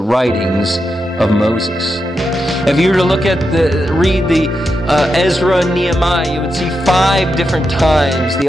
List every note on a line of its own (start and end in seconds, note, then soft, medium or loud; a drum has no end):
0.26 2.12 F2 soft
0.26 2.14 F3 soft
0.26 1.03 C4 medium
0.26 1.03 F4 medium
0.26 2.14 A4 soft
0.26 1.04 A4 medium
0.26 4.00 C5 soft
0.26 2.14 E5 soft
0.26 1.05 E5 medium
1.21 1.97 C4 medium
1.21 1.98 F4 soft
1.21 1.99 A4 soft
1.21 1.99 D5 medium
2.15 3.07 C2 soft
2.15 3.07 C3 soft
2.15 3.10 G3 soft
2.15 2.91 C4 medium
2.15 3.10 F4 soft
2.15 2.92 G4 medium
2.15 3.10 A#4 soft
2.15 2.93 A#4 medium
2.15 snare soft
2.19 2.25 E5 medium
2.26 2.97 F5 medium
2.33 snare soft
2.48 snare soft
2.63 high tom soft
2.79 high tom soft
2.94 mid tom soft
3.08 4.01 D2 medium
3.08 4.01 D3 medium
3.08 4.04 F#3 soft
3.08 3.85 C4 medium
3.08 4.04 D4 soft
3.08 3.86 F#4 medium
3.08 3.86 A4 medium
3.08 4.04 A4 soft
3.08 mid tom medium
3.13 3.87 D5 medium
3.26 mid tom soft
3.41 mid tom medium
3.57 floor tom medium
3.72 floor tom medium
3.88 floor tom medium
4.02 4.95 A#1 medium
4.02 4.94 A#2 medium
4.02 4.98 A#2 soft
4.02 4.97 F3 soft
4.02 4.79 A#3 medium
4.02 5.91 D4 soft
4.02 4.79 F4 medium
4.02 4.80 G4 medium
4.02 4.98 G4 soft
4.02 5.91 A#4 medium
4.02 4.81 D5 medium
4.02 kick medium
4.02 closed hi-hat medium
4.35 closed hi-hat soft
4.66 kick medium
4.66 closed hi-hat medium
4.96 5.89 C2 medium
4.96 5.89 C3 medium
4.96 6.85 F3 medium
4.96 5.73 C4 medium
4.96 5.74 F4 medium
4.96 5.75 A#4 medium
4.96 6.84 C5 medium
4.96 snare medium
4.96 closed hi-hat medium
5.01 5.75 D5 medium
5.30 closed hi-hat soft
5.62 closed hi-hat soft
5.91 6.83 C2 medium
5.91 6.83 C3 medium
5.91 6.86 C3 soft
5.91 6.68 C4 medium
5.91 6.87 C4 soft
5.91 6.68 F4 medium
5.91 6.69 A4 medium
5.91 6.87 A4 soft
5.91 6.00 E5 medium
5.91 kick medium
5.91 closed hi-hat medium
6.01 6.73 F5 medium
6.25 closed hi-hat soft
6.55 snare soft
6.55 closed hi-hat medium
6.84 7.77 C2 medium
6.84 7.77 C3 medium
6.84 7.80 E3 medium
6.84 7.80 A#3 soft
6.84 7.61 C4 medium
6.84 7.62 G4 medium
6.84 7.80 G4 soft
6.84 7.62 A#4 medium
6.84 7.80 C5 medium
6.84 snare soft
6.84 closed hi-hat medium
6.88 6.94 D5 medium
6.95 7.66 E5 medium
7.18 closed hi-hat soft
7.18 high tom soft
7.34 mid tom medium
7.49 closed hi-hat medium
7.49 mid tom medium
7.64 floor tom medium
7.79 8.22 F2 soft
7.79 8.42 F2 medium
7.79 8.23 F3 soft
7.79 8.23 A3 soft
7.79 8.42 C4 medium
7.79 8.42 F4 medium
7.79 8.42 A4 medium
7.79 8.42 E5 medium
7.79 kick medium
7.79 closed hi-hat medium
7.79 crash medium
8.06 8.13 B4 medium
8.12 8.42 A4 medium
8.12 8.42 C5 medium
8.12 8.42 E5 medium
8.12 closed hi-hat soft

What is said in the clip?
writings of Moses. If you were to look at the read the uh, Ezra and Nehemiah, you would see five different times the